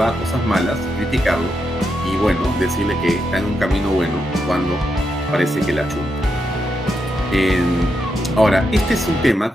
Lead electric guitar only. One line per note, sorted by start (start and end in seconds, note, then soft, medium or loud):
0.00 0.56 E5 medium
0.53 1.19 F#5 medium
1.17 1.80 E5 loud
1.81 2.46 C#5 medium
2.45 3.35 B4 medium
4.34 4.95 D5 medium
4.95 6.26 E5 medium
6.24 6.89 F#5 loud
6.88 8.10 D#5 medium
8.77 9.32 E5 loud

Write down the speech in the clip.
haga cosas malas y criticarlo. Y bueno, decirle que está en un camino bueno cuando parece que la chunta. Ahora, este es un tema